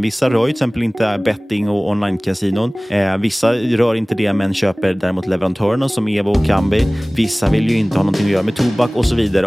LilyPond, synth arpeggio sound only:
\new Staff \with { instrumentName = "Synth arpeggio sound" } { \time 7/4 \key ees \dorian \tempo 4 = 134 r8 des'8 ees'4 ges'8 des'4 ees'4 ges'4 f'8 ges'4 | r8 des'8 ees'4 ges'8 des'4 ees'4 ges'4 f'8 ges'4 | r8 c'8 des'4 f'8 c'4 des'4 f'4 ees'8 f'4 | }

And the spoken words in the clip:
Vissa rör ju till exempel inte betting och online-kasinon. Eh, vissa rör inte det men köper däremot leverantörerna som Evo och Kambi. Vissa vill ju inte ha någonting att göra med tobak och så vidare.